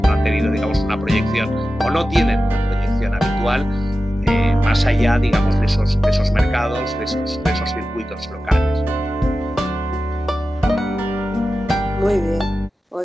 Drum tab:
HH |xxxxxx|xxxxxx|xxxxxx|xxxxxx|
SD |---o--|---o--|---o--|---o--|
BD |o-o---|o-----|o-----|o-----|

HH |xxxxxx|xxxxxx|
SD |---o--|---o--|
BD |o-o---|o-----|